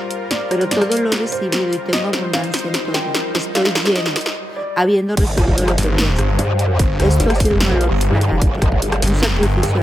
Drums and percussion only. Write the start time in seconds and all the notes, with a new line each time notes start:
0.11 closed hi-hat
0.31 snare, closed hi-hat
0.51 cross-stick, closed hi-hat
0.61 closed hi-hat
0.71 snare, closed hi-hat
0.81 cross-stick, closed hi-hat
0.92 open hi-hat
0.97 closed hi-hat
1.12 snare, closed hi-hat
1.32 closed hi-hat
1.52 snare, closed hi-hat
1.73 closed hi-hat
1.93 snare, closed hi-hat
2.13 snare, closed hi-hat
2.33 snare, closed hi-hat
2.44 closed hi-hat
2.54 snare, open hi-hat
2.59 closed hi-hat
2.74 snare, closed hi-hat
2.94 snare, closed hi-hat
3.15 snare, closed hi-hat
3.35 snare, closed hi-hat
3.55 snare, closed hi-hat
3.65 snare
3.75 snare, closed hi-hat
3.85 snare, closed hi-hat
3.96 snare, closed hi-hat
4.06 snare, closed hi-hat
4.16 snare, open hi-hat
4.21 closed hi-hat
4.26 snare
5.17 kick, closed hi-hat, crash
5.37 kick, cross-stick, closed hi-hat
5.48 kick
5.58 closed hi-hat
5.68 cross-stick, closed hi-hat
5.78 open hi-hat
5.83 closed hi-hat
5.98 snare, closed hi-hat
6.19 cross-stick, closed hi-hat
6.39 closed hi-hat
6.59 closed hi-hat
6.79 kick, closed hi-hat
7.00 cross-stick, closed hi-hat
7.20 closed hi-hat
7.30 cross-stick, closed hi-hat
7.40 kick, open hi-hat
7.60 snare, closed hi-hat
7.81 closed hi-hat
8.01 closed hi-hat
8.21 closed hi-hat
8.42 kick, closed hi-hat
8.62 kick, cross-stick, closed hi-hat
8.72 kick
8.82 closed hi-hat
8.92 cross-stick, closed hi-hat
9.02 open hi-hat
9.07 closed hi-hat
9.23 snare, closed hi-hat
9.43 cross-stick, closed hi-hat
9.63 closed hi-hat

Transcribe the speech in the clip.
Pero todo lo he recibido y tengo abundancia en todo. Estoy lleno, habiendo recibido lo que enviaste esto ha sido un olor fragante, un sacrificio